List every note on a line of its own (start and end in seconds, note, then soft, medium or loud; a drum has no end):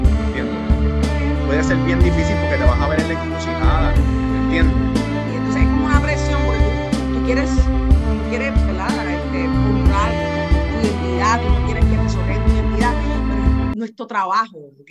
0.03 0.66 D2 loud
0.03 0.35 A3 medium
0.03 0.35 D4 medium
0.03 1.99 A4 medium
0.03 1.99 F5 medium
0.03 1.99 C6 medium
0.03 3.93 D6 medium
0.03 kick loud
0.03 ride medium
0.19 0.50 A4 medium
0.36 1.04 A3 medium
0.36 0.67 D4 medium
0.36 ride soft
0.52 0.84 A4 medium
0.69 1.64 D2 loud
0.69 1.01 D4 medium
0.69 kick medium
0.69 ride soft
0.85 1.18 A4 medium
1.02 1.34 D4 medium
1.02 1.35 D4 loud
1.02 snare loud
1.02 ride medium
1.20 1.51 A4 medium
1.35 2.02 C4 loud
1.35 1.67 D4 medium
1.35 ride soft
1.53 1.83 A4 medium
1.67 1.98 B1 medium
1.67 2.00 D4 medium
1.67 ride soft
1.85 2.00 A4 medium
2.00 2.62 E2 loud
2.00 2.31 E3 medium
2.00 3.01 D4 loud
2.00 3.95 G4 medium
2.00 3.95 E5 medium
2.00 3.95 B5 medium
2.00 kick loud
2.00 ride medium
2.17 2.47 B3 medium
2.33 2.64 E3 medium
2.33 ride soft
2.49 2.80 B3 medium
2.66 3.60 E2 medium
2.66 2.96 E3 medium
2.66 kick medium
2.66 snare soft
2.66 ride soft
2.81 3.12 B3 medium
2.97 3.29 E3 medium
2.97 3.31 E4 loud
2.97 snare loud
2.97 ride medium
3.14 3.47 B3 medium
3.30 3.63 E3 medium
3.30 3.68 E4 loud
3.30 ride soft
3.48 3.79 B3 medium
3.63 3.94 E1 medium
3.63 3.96 E3 medium
3.63 4.00 D4 loud
3.63 kick medium
3.63 ride soft
3.81 3.96 B3 medium
3.96 4.58 A1 loud
3.96 4.13 A3 medium
3.96 4.98 C4 loud
3.96 7.87 G4 medium
3.96 5.92 E5 medium
3.96 5.92 A5 medium
3.96 7.87 C6 medium
3.96 kick loud
3.96 ride medium
4.15 4.29 A3 medium
4.29 4.46 A3 medium
4.29 ride soft
4.47 4.63 A3 medium
4.62 5.57 A1 medium
4.62 4.78 A3 medium
4.62 kick loud
4.62 snare soft
4.62 ride soft
4.80 5.10 A3 medium
4.95 5.28 D4 medium
4.95 5.91 E4 medium
4.95 snare loud
4.95 ride medium
5.11 5.27 A3 medium
5.28 5.44 A3 soft
5.28 5.97 C4 loud
5.28 ride soft
5.45 5.60 A3 medium
5.60 5.92 G1 medium
5.60 5.77 A3 medium
5.60 kick medium
5.60 ride soft
5.78 5.94 A3 soft
5.94 6.56 C2 loud
5.94 6.27 C4 medium
5.94 6.96 D4 loud
5.94 7.88 E5 medium
5.94 9.82 D6 medium
5.94 kick loud
5.94 ride medium
6.10 6.42 G4 soft
6.26 6.58 C4 medium
6.26 ride soft
6.44 6.75 G4 medium
6.59 7.54 C2 medium
6.59 6.90 C4 medium
6.59 kick loud
6.59 ride soft
6.76 7.07 G4 medium
6.92 7.22 C4 medium
6.92 7.94 C4 medium
6.92 snare loud
6.92 ride medium
7.08 7.40 G4 soft
7.24 7.56 C4 medium
7.24 ride soft
7.41 7.72 G4 medium
7.57 7.89 A1 medium
7.57 7.89 C4 medium
7.57 kick medium
7.57 ride soft
7.73 7.90 G4 medium
7.89 8.52 D2 loud
7.89 8.23 A3 loud
7.89 8.21 D4 medium
7.89 9.85 A4 medium
7.89 9.84 F5 medium
7.89 9.84 C6 medium
7.89 kick loud
7.89 ride medium
8.06 8.37 A4 soft
8.23 8.84 A3 medium
8.23 8.53 D4 medium
8.23 ride soft
8.39 8.69 A4 medium
8.54 9.49 D2 medium
8.54 8.85 D4 medium
8.54 kick medium
8.54 snare soft
8.54 ride soft
8.71 9.01 A4 medium
8.86 9.18 D4 medium
8.86 9.24 D4 medium
8.86 snare loud
8.86 ride medium
9.03 9.34 A4 medium
9.19 9.89 C4 loud
9.19 9.51 D4 medium
9.19 ride soft
9.36 9.67 A4 medium
9.53 9.84 B1 medium
9.53 9.85 D4 medium
9.53 ride soft
9.69 9.85 A4 medium
9.85 10.47 E2 loud
9.85 10.01 E3 medium
9.85 10.88 D4 loud
9.85 13.73 G4 medium
9.85 13.73 E5 medium
9.85 11.79 B5 medium
9.85 11.79 D6 medium
9.85 kick loud
9.85 ride medium
10.02 10.17 E3 medium
10.19 10.35 E3 medium
10.19 ride soft
10.36 10.51 E3 medium
10.51 11.45 E2 loud
10.51 10.67 E3 medium
10.51 kick medium
10.51 snare soft
10.51 ride soft
10.69 10.99 E3 medium
10.83 11.79 B3 medium
10.83 11.82 B3 loud
10.83 snare loud
10.83 ride medium
11.01 11.14 E3 medium
11.16 11.31 E3 medium
11.16 ride soft
11.32 11.46 E3 medium
11.47 11.80 E1 medium
11.47 11.62 E3 medium
11.47 kick medium
11.47 ride soft
11.63 11.80 E3 medium
11.80 12.43 A1 loud
11.80 12.11 A3 medium
11.80 12.13 A3 medium
11.80 13.73 A5 medium
11.80 13.73 C6 medium
11.80 kick loud
11.80 ride medium
11.97 12.27 E4 medium
12.12 12.44 A3 medium
12.12 12.83 A3 medium
12.12 ride soft
12.29 12.61 E4 medium
12.45 13.42 A1 medium
12.45 12.77 A3 medium
12.45 kick medium
12.45 snare soft
12.45 ride soft
12.62 12.95 E4 medium
12.79 13.12 A3 medium
12.79 13.16 D4 medium
12.79 snare loud
12.79 ride medium
12.96 13.27 E4 soft
13.13 13.44 A3 medium
13.13 13.73 C4 medium
13.13 ride soft
13.29 13.61 E4 soft
13.45 13.73 G1 medium
13.45 13.73 A3 medium
13.45 kick medium
13.45 ride soft
13.62 13.73 E4 medium